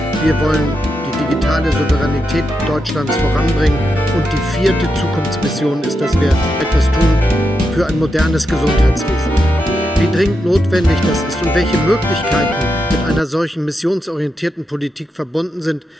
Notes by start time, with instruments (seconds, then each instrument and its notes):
Already playing: upright bass A1, hollow-body jazz guitar D3 A3 C4 F4, saxophone section C4 F4 A4 D5
0.13 saxophone section A3 D4 F4 B4, snare, ride
0.24 upright bass G1, hollow-body jazz guitar G2 F3 B3 E4
0.44 saxophone section F3 B3 D4 A4
0.53 hollow-body jazz guitar G2 F3 B3 E4, grand piano F3 A3 B3 D4 E4, hi-hat pedal, ride
0.65 saxophone section E4
0.74 saxophone section A3 B3 D4 F4
0.82 upright bass D2, hollow-body jazz guitar G2 F3 B3 E4, kick, ride
1.12 hollow-body jazz guitar G2 F3 B3 E4, trumpet section F4 A4 B4 E5, hi-hat pedal, ride
1.30 grand piano G3 B3 C4 D4 E4, ride
1.41 upright bass C2, hollow-body jazz guitar C3 G3 B3 E4, saxophone section B3 E4 G4 D5, trumpet section G4 B4 C5 E5, kick, ride
1.62 saxophone section G3 B3 E4 C5
1.71 upright bass G2, hollow-body jazz guitar C3 G3 B3 E4, saxophone section G3 C4 E4 B4, hi-hat pedal, ride
1.89 saxophone section G3 C4 E4 A4, kick, ride
1.99 upright bass G1, hollow-body jazz guitar C3 G3 B3 E4
2.21 saxophone section G3 C4 E4 B4
2.30 hollow-body jazz guitar C3 G3 B3 E4, hi-hat pedal, ride
2.48 trumpet section G4 A4 C5 D#5, ride
2.59 upright bass A1, hollow-body jazz guitar A2 G3 C4 D#4, saxophone section A3 D#4 G4 C5, kick, ride
2.88 hollow-body jazz guitar A2 G3 C4 D#4, hi-hat pedal, ride
3.07 grand piano F#3 A#3 C4 D#4 F4, saxophone section D#4 A#4 C5 F#5, trumpet section F#4 A#4 C5 F5, ride
3.18 upright bass G#1, hollow-body jazz guitar G#2 F#3 C4 F4, kick, ride
3.37 saxophone section D#3 A#3 C4 F#4
3.47 hollow-body jazz guitar G#2 F#3 C4 F4, hi-hat pedal, ride
3.66 saxophone section F3 A#3 D4 G4, kick, ride
3.77 upright bass G1, hollow-body jazz guitar G2 F3 A#3 C4
3.95 saxophone section F3 A#3 D4 A4
4.06 hollow-body jazz guitar G2 F3 A#3 C4, hi-hat pedal, ride
4.24 saxophone section A#3 F4 A4 C5, ride
4.36 upright bass A#1, hollow-body jazz guitar G2 F3 A#3 C4, kick, ride
4.53 saxophone section A#3 F4 A4 D5
4.64 hollow-body jazz guitar G2 F3 A#3, grand piano F3 A#3 C4 D4 A4, saxophone section A#3 F4 A4 C5, hi-hat pedal, ride
4.68 hollow-body jazz guitar C4
4.83 saxophone section G3 D4 F4 A#4, ride
4.95 upright bass G1, hollow-body jazz guitar G2 F3 A#3 D4, kick, ride
5.13 saxophone section G3 D4 F4 A4
5.25 hollow-body jazz guitar G2 F3 A#3 D4, hi-hat pedal, ride
5.42 saxophone section E3 A#3 D4 G4, muted upright bass stroke, snare, ride
5.54 hollow-body jazz guitar C3 A#3 E4 A4
5.83 grand piano C3 G3 A#3 D4 E4 A4, hollow-body jazz guitar C3 A#3 E4 A4, hi-hat pedal, ride
6.01 trumpet section F4 A4 C5 E5
6.12 hollow-body jazz guitar F2 E3 A3 C4, upright bass F2, saxophone section E3 A3 C4, grand piano A3 C4 E4 F4 G4, kick, ride
6.16 saxophone section F4
6.31 saxophone section F3 C4 E4 G4, kick, crash
6.41 upright bass E2, hollow-body jazz guitar F2 E3 A3 C4, hi-hat pedal
6.60 saxophone section F3 E4 A4, muted upright bass stroke, ride
6.64 saxophone section C4
6.70 upright bass C2, hollow-body jazz guitar F2 E3 A3 C4, kick, ride
6.92 saxophone section F3 C4 E4 A4
7.00 upright bass A1, hollow-body jazz guitar F2 E3 A3 C4, kick, snare, hi-hat pedal, ride
7.21 saxophone section F3 B3 D4 G4
7.30 upright bass G1, hollow-body jazz guitar G2 F3 B3 D4, grand piano A3 B3 D4 F4 G4, kick, ride
7.59 upright bass C2, hollow-body jazz guitar G2 F3 B3 D4, kick, snare, hi-hat pedal, ride
7.88 upright bass B1, hollow-body jazz guitar G2 F3 B3 D4, kick, ride
8.07 muted upright bass stroke
8.18 upright bass D2, hollow-body jazz guitar G2 F3 B3 D4, kick, snare, hi-hat pedal, ride
8.48 upright bass C2, hollow-body jazz guitar C3 D#3 A#3 D4, saxophone section G3 A#3 D4 F4, kick, ride
8.67 saxophone section D#3 A#3 D4 G4, snare, ride
8.77 upright bass A#1, hollow-body jazz guitar C3 D#3 A#3 D4, hi-hat pedal
8.96 saxophone section G3 D4 D#4 A4, grand piano A#3 C4 D4 D#4 G4
9.08 upright bass C2, hollow-body jazz guitar C3 D#3 A#3 D4, kick, ride
9.25 saxophone section G3 D4 D#4 A#4, grand piano A#3 C4 D4 D#4 G4
9.37 upright bass D#2, hollow-body jazz guitar C3 D#3 A#3 D4, kick, snare, hi-hat pedal, ride
9.58 saxophone section A#3 E4 G4 D5
9.66 upright bass E2, hollow-body jazz guitar E3 A#3 D4 G4, grand piano G3 A#3 D4 E4 F#4, kick, ride
9.96 upright bass G2, hollow-body jazz guitar E3 A#3 D4 G4, grand piano G3 A#3 D4 E4 F#4, kick, snare, hi-hat pedal, ride
10.14 snare
10.24 hollow-body jazz guitar A2 G3 C#4 E4, upright bass A2, kick, ride
10.55 upright bass F#2, hollow-body jazz guitar A2 G3 C#4 E4, hi-hat pedal
10.73 snare
10.84 upright bass F2, hollow-body jazz guitar D3 A3 C4 F4, saxophone section A3 D4 F4 C5, kick, crash
11.02 saxophone section F3 C4 D4 A4, grand piano A3 C4 D4 F4 A4, snare, ride
11.13 upright bass D2, hollow-body jazz guitar D3 A3 C4 F4, hi-hat pedal
11.32 saxophone section A3 D4 F4 C5, ride
11.43 upright bass C2, hollow-body jazz guitar D3 A3 C4 F4, saxophone section C4 F4 A4 D5, kick, ride
11.61 grand piano A3 C4 D4 F4 A4, saxophone section D4 A4 C5 F5
11.72 upright bass A1, hollow-body jazz guitar D3 A3 C4 F4, kick, snare, hi-hat pedal, ride
12.02 upright bass G1, hollow-body jazz guitar G2 F3 B3 D4, saxophone section F4 B4 D5 G5, kick, ride
12.19 saxophone section D4 G4 B4 F5, muted upright bass stroke
12.31 upright bass F1, hollow-body jazz guitar G2 F3 B3 D4, grand piano A3 B3 D4 F4 G4, kick, snare, hi-hat pedal, ride
12.49 saxophone section F4 B4 D5 G5, muted upright bass stroke
12.61 upright bass A1, hollow-body jazz guitar G2 F3 B3 D4, kick, ride
12.90 upright bass B1, hollow-body jazz guitar G2 F3 B3 D4, kick, snare, hi-hat pedal, ride
13.08 grand piano A#3 C4 D4 D#4 G4, snare